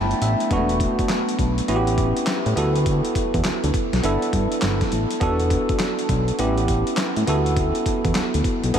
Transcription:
Already playing: G1 A3 B3 D4 E4 G5 A5 B5
0.11 closed hi-hat
0.21 A1 E5, closed hi-hat
0.40 closed hi-hat
0.50 E1 G#3 B3 D4 F#4, kick, closed hi-hat
0.57 A3
0.69 closed hi-hat
0.80 kick, closed hi-hat
0.99 kick, closed hi-hat
1.09 snare, clap, closed hi-hat
1.29 closed hi-hat
1.39 B1, kick, closed hi-hat
1.58 closed hi-hat
1.68 A1 B3 C#4 E4 F#4, closed hi-hat
1.76 G4
1.87 closed hi-hat
1.98 kick, closed hi-hat
2.17 closed hi-hat
2.27 snare, clap, closed hi-hat
2.46 A2, closed hi-hat
2.56 D2 B3 E4 F#4 A4, closed hi-hat
2.76 closed hi-hat
2.86 kick, closed hi-hat
3.05 closed hi-hat
3.15 kick, closed hi-hat
3.34 E2, kick, closed hi-hat
3.44 D2, snare, clap, closed hi-hat
3.64 D2, closed hi-hat
3.74 kick, closed hi-hat
3.93 B1, snare, closed hi-hat
4.03 G1 B3 D4 E4 A4, closed hi-hat
4.22 closed hi-hat
4.33 G2, kick, closed hi-hat
4.52 closed hi-hat
4.62 G1, snare, clap, closed hi-hat
4.81 kick, snare, closed hi-hat
4.92 A1, closed hi-hat
5.11 closed hi-hat
5.20 E1 B3 D4 F#4 A4, kick, closed hi-hat
5.40 closed hi-hat
5.50 kick, closed hi-hat
5.69 kick, closed hi-hat
5.79 snare, clap, closed hi-hat
5.99 closed hi-hat
6.09 B1, kick, closed hi-hat
6.28 closed hi-hat
6.39 A1 B3 C#4 E4 G4, closed hi-hat
6.58 closed hi-hat
6.68 kick, closed hi-hat
6.87 closed hi-hat
6.97 snare, clap, closed hi-hat
7.16 A2, closed hi-hat
7.27 D2 B3 E4 F#4 A4, closed hi-hat
7.46 closed hi-hat
7.57 kick, closed hi-hat
7.75 closed hi-hat
7.86 kick, closed hi-hat
8.05 E2, kick, closed hi-hat
8.15 D2, snare, clap, closed hi-hat
8.34 D2, closed hi-hat
8.44 kick, closed hi-hat
8.63 B1, closed hi-hat
8.74 G1 B3 D4, closed hi-hat

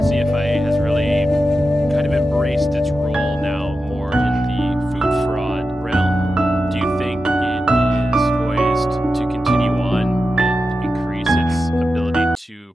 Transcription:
0.01 G1 D5
0.28 B3
0.55 D4
0.80 D2
1.05 B3
1.31 D4
1.58 D2
1.83 B3
2.09 D2
2.34 B3
2.61 D4
2.88 D2
3.14 B3 G#5 G#6
3.41 D4
3.66 D2
3.90 B3
4.12 B1 F#5 F#6
4.58 D4
5.01 F#4 E5 E6
5.48 D4
5.92 F#2 F#5 F#6
6.37 D4 E5 E6
6.81 F#4 D5 D6
7.25 D4 F#5 F#6
7.68 B1 E5 E6
8.13 D4 D5 D6
8.57 F#4 C#5 C#6
9.04 D4
9.46 B1 D5 D6
9.92 F#3
10.38 F#4 A5 A6
10.83 D4
11.26 E2 G#5 G#6
11.73 B3
12.14 E4 F#5 F#6

